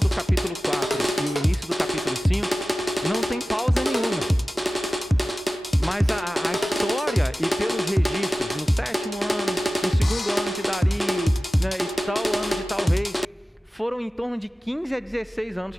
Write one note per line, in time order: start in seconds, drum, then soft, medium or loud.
0.02 kick loud
0.02 open hi-hat medium
0.11 snare soft
0.20 open hi-hat medium
0.29 kick medium
0.37 snare loud
0.37 open hi-hat medium
0.47 closed hi-hat soft
0.55 open hi-hat medium
0.65 snare soft
0.73 snare loud
0.73 open hi-hat medium
0.82 snare loud
0.82 open hi-hat medium
0.91 snare loud
0.91 open hi-hat medium
1.00 snare medium
1.00 open hi-hat medium
1.04 snare medium
1.04 open hi-hat medium
1.09 snare loud
1.09 open hi-hat medium
1.18 snare loud
1.18 open hi-hat medium
1.27 open hi-hat medium
1.36 snare medium
1.44 kick loud
1.44 open hi-hat medium
1.54 closed hi-hat soft
1.62 open hi-hat medium
1.71 snare soft
1.80 snare loud
1.80 open hi-hat medium
1.89 snare medium
1.98 snare medium
1.98 open hi-hat medium
2.07 snare medium
2.16 open hi-hat medium
2.25 kick loud
2.34 open hi-hat medium
2.43 snare soft
2.52 snare loud
2.52 open hi-hat medium
2.61 snare soft
2.70 snare loud
2.70 open hi-hat medium
2.79 snare soft
2.87 snare soft
2.87 open hi-hat medium
2.97 snare loud
2.97 open hi-hat medium
3.05 snare medium
3.14 snare soft
3.14 open hi-hat medium
3.23 snare loud
3.23 open hi-hat medium
3.32 closed hi-hat soft
3.41 open hi-hat medium
3.50 snare soft
3.59 open hi-hat medium
3.68 kick medium
3.76 snare loud
3.76 open hi-hat medium
3.86 snare loud
3.86 open hi-hat medium
3.94 snare loud
3.94 open hi-hat medium
4.04 snare loud
4.04 open hi-hat medium
4.12 snare medium
4.21 snare soft
4.21 open hi-hat medium
4.30 kick loud
4.30 open hi-hat medium
4.39 closed hi-hat soft
4.48 open hi-hat medium
4.57 snare soft
4.66 snare loud
4.66 open hi-hat medium
4.75 snare medium
4.84 snare soft
4.84 open hi-hat medium
4.93 snare medium
5.01 open hi-hat medium
5.11 kick medium
5.20 snare loud
5.20 open hi-hat medium
5.29 snare soft
5.37 open hi-hat medium
5.47 snare loud
5.47 open hi-hat medium
5.65 open hi-hat medium
5.73 kick loud
5.73 open hi-hat medium
5.83 snare soft
5.91 open hi-hat medium
6.00 kick loud
6.09 snare loud
6.09 open hi-hat medium
6.18 closed hi-hat soft
6.27 open hi-hat medium
6.36 snare soft
6.45 snare loud
6.45 open hi-hat medium
6.54 snare loud
6.54 open hi-hat medium
6.62 snare loud
6.62 open hi-hat medium
6.72 snare medium
6.72 open hi-hat medium
6.76 snare medium
6.76 open hi-hat medium
6.80 snare loud
6.80 open hi-hat medium
6.89 snare loud
6.89 open hi-hat medium
6.98 open hi-hat medium
7.07 snare medium
7.16 kick loud
7.16 open hi-hat medium
7.25 closed hi-hat soft
7.34 open hi-hat medium
7.43 snare soft
7.52 snare loud
7.52 open hi-hat medium
7.61 snare medium
7.70 snare soft
7.70 open hi-hat medium
7.79 snare medium
7.87 open hi-hat medium
7.97 kick medium
8.05 snare loud
8.05 open hi-hat medium
8.14 snare medium
8.23 snare soft
8.23 open hi-hat medium
8.32 snare loud
8.32 open hi-hat medium
8.41 snare medium
8.50 snare soft
8.50 open hi-hat medium
8.59 open hi-hat medium
8.68 kick loud
8.68 open hi-hat medium
8.77 closed hi-hat soft
8.86 open hi-hat medium
8.94 snare loud
8.94 open hi-hat medium
9.04 closed hi-hat soft
9.12 open hi-hat medium
9.21 snare soft
9.30 snare loud
9.30 open hi-hat medium
9.39 snare medium
9.48 snare loud
9.48 open hi-hat medium
9.57 snare loud
9.57 open hi-hat medium
9.66 snare loud
9.66 open hi-hat medium
9.75 snare loud
9.75 open hi-hat medium
9.84 snare loud
9.84 open hi-hat medium
9.93 kick medium
10.02 kick loud
10.02 open hi-hat medium
10.02 crash medium
10.11 closed hi-hat soft
10.19 open hi-hat medium
10.29 snare soft
10.37 snare loud
10.37 open hi-hat medium
10.47 snare medium
10.55 open hi-hat medium
10.64 snare medium
10.73 open hi-hat medium
10.82 kick medium
10.91 open hi-hat medium
11.00 snare soft
11.09 snare loud
11.09 open hi-hat medium
11.18 snare soft
11.27 kick loud
11.27 open hi-hat medium
11.36 closed hi-hat soft
11.44 open hi-hat medium
11.54 kick loud
11.54 open hi-hat medium
11.62 closed hi-hat soft
11.71 open hi-hat medium
11.80 snare loud
11.80 open hi-hat medium
11.89 closed hi-hat soft
11.98 snare loud
11.98 open hi-hat medium
12.16 snare soft
12.16 open hi-hat medium
12.25 snare loud
12.25 open hi-hat medium
12.34 snare loud
12.34 open hi-hat medium
12.43 snare soft
12.43 open hi-hat medium
12.51 snare loud
12.51 open hi-hat medium
12.69 open hi-hat medium
12.79 snare medium
12.87 kick loud
12.87 open hi-hat medium
12.97 closed hi-hat soft
13.05 open hi-hat medium
13.14 snare soft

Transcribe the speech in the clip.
do capítulo 4 e o início do capítulo 5, não tem pausa nenhuma. Mas a, a, história e pelos registros, no sétimo ano, no segundo ano de Dario, né, e tal ano de tal rei, foram em torno de 15 a 16 anos